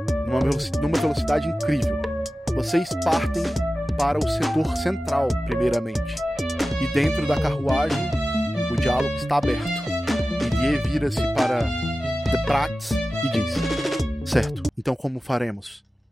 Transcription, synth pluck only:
0, 0, Header, 1, 2, 480
1, 0, Start_track
1, 0, Key_signature, -1, "minor"
1, 0, Tempo, 434783
1, 93, Time_signature, 4, 2, 24, 8
1, 16217, End_track
2, 0, Start_track
2, 0, Title_t, "Synth pluck"
2, 0, Program_c, 0, 84
2, 7772, Note_on_c, 0, 50, 93
2, 7998, Note_off_c, 0, 50, 0
2, 8011, Note_on_c, 0, 50, 84
2, 8237, Note_off_c, 0, 50, 0
2, 8250, Note_on_c, 0, 50, 89
2, 8494, Note_on_c, 0, 62, 93
2, 8720, Note_off_c, 0, 50, 0
2, 8734, Note_on_c, 0, 50, 89
2, 8961, Note_off_c, 0, 50, 0
2, 8975, Note_on_c, 0, 50, 77
2, 9211, Note_on_c, 0, 57, 85
2, 9452, Note_on_c, 0, 53, 86
2, 9678, Note_off_c, 0, 50, 0
2, 9691, Note_on_c, 0, 50, 98
2, 9693, Note_off_c, 0, 62, 0
2, 9918, Note_off_c, 0, 50, 0
2, 9931, Note_on_c, 0, 50, 79
2, 10161, Note_off_c, 0, 50, 0
2, 10175, Note_on_c, 0, 50, 83
2, 10412, Note_off_c, 0, 57, 0
2, 10412, Note_on_c, 0, 62, 90
2, 10641, Note_off_c, 0, 53, 0
2, 10654, Note_on_c, 0, 53, 90
2, 11132, Note_on_c, 0, 57, 93
2, 11363, Note_off_c, 0, 53, 0
2, 11374, Note_off_c, 0, 50, 0
2, 11376, Note_on_c, 0, 53, 81
2, 11612, Note_off_c, 0, 57, 0
2, 11612, Note_off_c, 0, 62, 0
2, 11612, Note_on_c, 0, 45, 98
2, 11615, Note_off_c, 0, 53, 0
2, 11839, Note_off_c, 0, 45, 0
2, 11852, Note_on_c, 0, 45, 78
2, 12078, Note_off_c, 0, 45, 0
2, 12092, Note_on_c, 0, 45, 84
2, 12334, Note_on_c, 0, 57, 97
2, 12560, Note_off_c, 0, 45, 0
2, 12573, Note_on_c, 0, 45, 84
2, 12799, Note_off_c, 0, 45, 0
2, 12812, Note_on_c, 0, 45, 77
2, 13052, Note_on_c, 0, 52, 92
2, 13291, Note_on_c, 0, 49, 86
2, 13518, Note_off_c, 0, 45, 0
2, 13532, Note_on_c, 0, 45, 85
2, 13533, Note_off_c, 0, 57, 0
2, 13758, Note_off_c, 0, 45, 0
2, 13771, Note_on_c, 0, 45, 84
2, 14000, Note_off_c, 0, 45, 0
2, 14013, Note_on_c, 0, 45, 76
2, 14250, Note_on_c, 0, 57, 90
2, 14252, Note_off_c, 0, 52, 0
2, 14478, Note_off_c, 0, 45, 0
2, 14491, Note_on_c, 0, 45, 91
2, 14492, Note_off_c, 0, 49, 0
2, 14717, Note_off_c, 0, 45, 0
2, 14730, Note_on_c, 0, 45, 83
2, 14972, Note_on_c, 0, 52, 87
2, 15210, Note_on_c, 0, 49, 95
2, 15450, Note_on_c, 0, 50, 89
2, 15451, Note_off_c, 0, 45, 0
2, 15451, Note_off_c, 0, 49, 0
2, 15451, Note_off_c, 0, 57, 0
2, 15452, Note_off_c, 0, 52, 0
2, 15677, Note_off_c, 0, 50, 0
2, 15691, Note_on_c, 0, 50, 83
2, 15917, Note_off_c, 0, 50, 0
2, 15930, Note_on_c, 0, 50, 91
2, 16171, Note_on_c, 0, 62, 92
2, 16217, Note_off_c, 0, 50, 0
2, 16217, Note_off_c, 0, 62, 0
2, 16217, End_track
0, 0, End_of_file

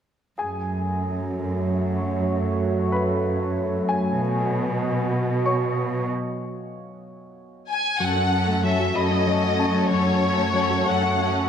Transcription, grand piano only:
0, 0, Header, 1, 2, 480
1, 0, Start_track
1, 0, Tempo, 634921
1, 290, Time_signature, 6, 3, 24, 8
1, 8680, End_track
2, 0, Start_track
2, 0, Title_t, "Grand piano"
2, 0, Program_c, 0, 0
2, 286, Note_on_c, 0, 68, 19
2, 294, Note_on_c, 0, 80, 25
2, 435, Control_c, 0, 64, 127
2, 1698, Note_off_c, 0, 68, 0
2, 1702, Note_off_c, 0, 80, 0
2, 2209, Note_on_c, 0, 83, 28
2, 2210, Note_on_c, 0, 71, 25
2, 2938, Note_on_c, 0, 80, 41
2, 3183, Control_c, 0, 64, 0
2, 3294, Control_c, 0, 64, 127
2, 3619, Note_off_c, 0, 83, 0
2, 3620, Note_off_c, 0, 71, 0
2, 4125, Note_on_c, 0, 85, 34
2, 4127, Note_on_c, 0, 73, 27
2, 4344, Note_off_c, 0, 80, 0
2, 4577, Note_off_c, 0, 85, 0
2, 4578, Note_off_c, 0, 73, 0
2, 6063, Control_c, 0, 64, 0
2, 6201, Control_c, 0, 64, 127
2, 6770, Note_on_c, 0, 83, 39
2, 7253, Note_on_c, 0, 81, 27
2, 7974, Note_on_c, 0, 73, 23
2, 7975, Note_on_c, 0, 85, 27
2, 8180, Note_off_c, 0, 83, 0
2, 8662, Note_off_c, 0, 81, 0
2, 8680, Note_off_c, 0, 73, 0
2, 8680, Note_off_c, 0, 85, 0
2, 8680, End_track
0, 0, End_of_file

